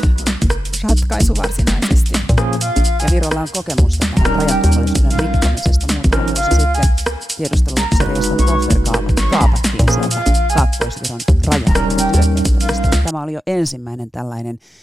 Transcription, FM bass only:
X:1
M:4/4
L:1/16
Q:"Swing 16ths" 1/4=128
K:Ebmix
V:1 name="FM bass" clef=bass
=B,,,3 ^F,,,4 B,,,3 F,,,4 F,,, z | B,,,3 B,,4 B,,,6 z3 | E,,3 E,,,4 E,,3 B,,,4 D,, z | D,,3 A,,,4 D,,6 z3 |
=B,,,3 ^F,,,4 B,,,3 F,,,4 ^G,,, z | B,,,3 B,,4 B,,,6 z3 | E,,3 E,,,4 E,,3 B,,,4 D,, z |]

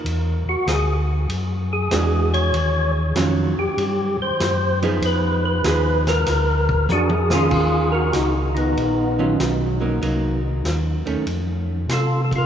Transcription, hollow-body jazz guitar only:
X:1
M:4/4
L:1/8
Q:"Swing" 1/4=96
K:Ebm
V:1 name="Hollow-body jazz guitar"
z6 [=E,^G,=D^F]2 | z2 [E,G,DF] z4 [F,CEA]- | [F,CEA]2 [F,CEA] z4 [E,DF]- | [E,DF]2 z3 [E,G,DF]2 [G,B,E] |
[G,B,E] z2 [E,=A,D] z4 |]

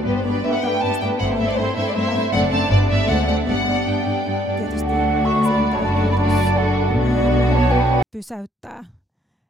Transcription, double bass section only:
X:1
M:3/4
L:1/8
Q:1/4=158
K:G
V:1 name="Double bass section" clef=bass
G,,, z4 z | G,,, z4 z | F,,, z G,,, z D,, z | G,,, z4 z |
[K:D] D,,6 | F,,,6 | B,,,6 |]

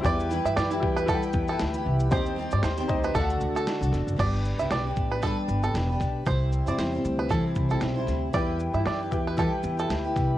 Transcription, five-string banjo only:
X:1
M:4/4
L:1/16
Q:"Swing 16ths" 1/4=116
K:G
V:1 name="Five-string banjo"
d2 z e d z2 B A z2 A z4 | c2 z d c z2 B A z2 A z4 | d2 z e d z2 B A z2 A z4 | c2 z d c z2 B A z2 A z4 |
d2 z e d z2 B A z2 A z4 |]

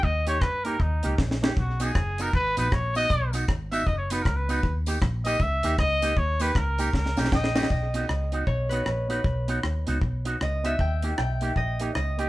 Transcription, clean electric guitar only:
X:1
M:4/4
L:1/8
Q:"Swing" 1/4=156
K:B
V:1 name="Clean electric guitar"
z [A,D=G] z [A,DG] z [A,DG] z [A,DG] | z [B,DF] z [B,DF] z [B,DF] z [B,DF] | z [B,DF] z [B,DF] z [B,DF] z [B,DF] | z [A,D=G] z [A,DG] z [A,DG] z [A,DG] |
z [A,D=G] z [A,DG] z [A,DG] z [A,DG] | z [B,DF] z [B,DF] z [B,DF] z [B,DF] | z [B,DF] z [B,DF] z [B,DF] z [B,DF] | z [A,D=G] z [A,DG] z [A,DG] z [A,DG] |]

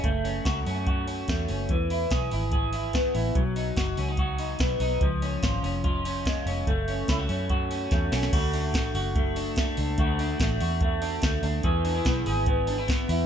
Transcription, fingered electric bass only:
X:1
M:4/4
L:1/8
Q:1/4=145
K:F#dor
V:1 name="Fingered electric bass" clef=bass
F,,,2 C,, F,,3 E,, F,,, | E,,2 B,,, G,,,4 A,,, | B,,,2 F,,, C,,3 B,,, B,,, | C,,2 G,,, ^E,,,4 E,,, |
F,,,2 C,, F,,3 E,, B,,, | [K:Dlyd] D,,2 A,,, F,,,4 C,, | D,,2 A,,, E,,3 D,, D,, | E,,2 B,,, G,,,4 E,, |]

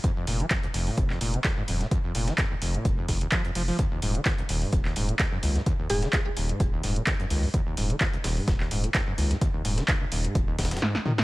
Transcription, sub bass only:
X:1
M:4/4
L:1/8
Q:"Swing 16ths" 1/4=128
K:Ebdor
V:1 name="Sub bass" clef=bass
z F,,, z F,,, F,,, F,,, z E,,, | z F,,, z F,,, F,,, F,,, z F,,, | z E,,, z E,,, E,,, E,,, z D,, | z E,,, z E,,, E,,, E,,, z D,, |
z E,,, z E,,, E,,, E,,, z D,, | z E,,, z E,,, E,,, E,,, z2 |]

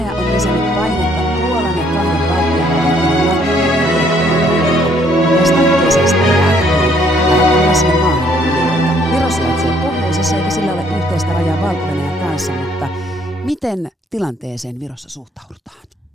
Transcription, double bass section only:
X:1
M:4/4
L:1/16
Q:1/4=72
K:B
V:1 name="Double bass section" clef=bass
B,,,4 D,,4 E,,8 | E,,12 F,,4 | D,,8 E,,8 | F,,8 F,,6- F,, z |]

